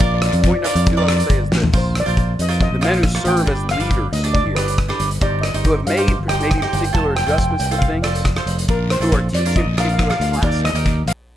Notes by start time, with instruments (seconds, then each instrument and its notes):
0.00 fingered electric bass A#1, cavaquinho F4 A#4 D5, steel pan D5, kick, closed hi-hat, long guiro
0.14 steel pan D5
0.19 steel pan D5, cross-stick, closed hi-hat
0.26 steel pan D5
0.33 fingered electric bass F2, steel pan D5, closed hi-hat
0.42 steel pan D5, kick, closed hi-hat, short guiro
0.48 steel pan D5
0.54 steel pan D5
0.61 cavaquinho F4 A#4, steel pan D5
0.65 cavaquinho D5, steel pan D5, closed hi-hat, short guiro
0.75 fingered electric bass F2, steel pan D5, closed hi-hat
0.84 steel pan D5, kick, closed hi-hat, long guiro
0.94 cavaquinho F4 A#4 D5, steel pan D5
1.01 steel pan D5
1.08 steel pan D5, cross-stick, closed hi-hat, short guiro
1.16 steel pan D5, closed hi-hat
1.30 fingered electric bass G1, kick, closed hi-hat
1.51 fingered electric bass A1, snare, short guiro
1.64 floor tom
1.73 fingered electric bass A#1, cavaquinho F4 A#4 C5, kick, closed hi-hat
1.77 steel pan C5
1.95 cross-stick, closed hi-hat
2.00 steel pan D5
2.06 fingered electric bass A#1, cavaquinho F4 A#4 C5, closed hi-hat
2.17 kick, closed hi-hat
2.39 fingered electric bass F2, steel pan D#5, closed hi-hat
2.48 cavaquinho F4 A#4 C5, closed hi-hat
2.61 steel pan D#5, kick, closed hi-hat
2.71 fingered electric bass A#1
2.81 cavaquinho F4 A#4 C5, steel pan F5, cross-stick, closed hi-hat
2.94 closed hi-hat
3.03 kick, cross-stick, closed hi-hat
3.15 cavaquinho F4 A#4 C5, cross-stick
3.25 fingered electric bass A1, steel pan G5, closed hi-hat
3.37 closed hi-hat
3.46 fingered electric bass G1, cavaquinho D4 G4 B4, kick, closed hi-hat
3.69 steel pan F5, cross-stick, closed hi-hat
3.80 fingered electric bass G1, cavaquinho D4 G4 B4, closed hi-hat
3.91 kick, closed hi-hat
4.12 fingered electric bass D2, steel pan D#5, closed hi-hat
4.24 cavaquinho D4 G4 D5, closed hi-hat
4.34 steel pan D5, kick, closed hi-hat
4.45 fingered electric bass G1
4.55 cavaquinho D4 G4 B4, steel pan B4, cross-stick, closed hi-hat
4.68 closed hi-hat
4.78 kick, cross-stick, closed hi-hat
4.88 cavaquinho D4 G4 B4, cross-stick
5.00 fingered electric bass G1, closed hi-hat
5.11 closed hi-hat
5.21 fingered electric bass G1, cavaquinho D#4 G4 C5, steel pan D5, kick, closed hi-hat
5.41 steel pan D#5, cross-stick, closed hi-hat
5.54 fingered electric bass G1, cavaquinho D#4 G4 C5, closed hi-hat
5.64 kick, closed hi-hat
5.87 fingered electric bass G2, steel pan F5, closed hi-hat
5.97 cavaquinho D#4 G4 C5, closed hi-hat
6.08 kick, closed hi-hat
6.19 fingered electric bass G1
6.28 cavaquinho D#4 G4 C5, steel pan G5, cross-stick, closed hi-hat
6.34 steel pan G5
6.40 steel pan G5, closed hi-hat
6.50 steel pan G5, kick, cross-stick, closed hi-hat
6.58 steel pan G5
6.62 cavaquinho D#4 G4 C5, cross-stick
6.67 steel pan G5
6.73 fingered electric bass G1, steel pan G5, closed hi-hat
6.84 steel pan G5, closed hi-hat
6.93 fingered electric bass F1, cavaquinho F4 A4 C5, steel pan A5, kick, closed hi-hat
7.16 steel pan G5, cross-stick, closed hi-hat
7.24 fingered electric bass F1, cavaquinho F4 A4 C5, steel pan G5
7.28 steel pan G5, closed hi-hat
7.38 steel pan G5, kick, closed hi-hat
7.44 steel pan G5
7.51 steel pan G5
7.59 fingered electric bass C2, steel pan G5, closed hi-hat
7.66 steel pan G5
7.71 cavaquinho F4 A4 C5, closed hi-hat
7.79 steel pan F5, kick, closed hi-hat
7.92 fingered electric bass F1
8.02 cavaquinho F4 A4 C5, steel pan D5, cross-stick, closed hi-hat
8.15 closed hi-hat
8.25 kick, cross-stick, closed hi-hat
8.36 cavaquinho F4 A4 C5, cross-stick
8.46 fingered electric bass F1, closed hi-hat
8.59 closed hi-hat
8.68 fingered electric bass A#1, cavaquinho D4 F4 A#4, steel pan A#4, kick, closed hi-hat, long guiro
8.90 steel pan C5, cross-stick, closed hi-hat, short guiro
9.00 fingered electric bass A#1, cavaquinho D4 F4 A4, closed hi-hat
9.12 kick, closed hi-hat, short guiro
9.33 fingered electric bass F2, steel pan D5, closed hi-hat, short guiro
9.46 cavaquinho D4 F4 A#4, closed hi-hat
9.55 steel pan D#5, kick, closed hi-hat, long guiro
9.66 fingered electric bass A#1
9.77 cavaquinho D4 F4 A#4, steel pan F5, cross-stick, closed hi-hat
9.87 steel pan F5, closed hi-hat
9.94 steel pan F5
9.99 kick, cross-stick, closed hi-hat, short guiro
10.03 steel pan F5
10.10 cavaquinho D4 F4 A#4, steel pan F5, cross-stick
10.17 fingered electric bass D2, steel pan F5, closed hi-hat
10.22 steel pan F5
10.31 steel pan F5, closed hi-hat
10.41 fingered electric bass D#2, cavaquinho D#4 G4 A#4, steel pan D5, kick, closed hi-hat, long guiro
10.64 steel pan D#5, cross-stick, closed hi-hat, short guiro
10.73 fingered electric bass D#2, cavaquinho D#4 G4 A#4, closed hi-hat
10.85 kick, closed hi-hat, short guiro
11.06 fingered electric bass A#1, steel pan F5, closed hi-hat, short guiro